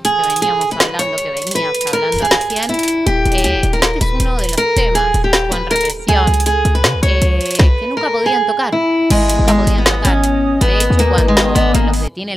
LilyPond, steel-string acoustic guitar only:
\new Staff \with { instrumentName = "Steel-string acoustic guitar" } { \time 4/4 \key gis \minor \tempo 4 = 159 gis'4 gis'8. b'8. cis''4. | b'4 ais'8. gis'4~ gis'16 e'4 | g'4 g'8. ais'8. b'4. | ais'4 gis'8. g'8. b'8 ais'8 r8 |
gis'4 gis'8. b'8. cis''4. | b'4 ais'8. gis'4~ gis'16 e'4 | gis4 gis8. b8. cis'4. | b4 ais8. gis8. b8 ais8 r8 | }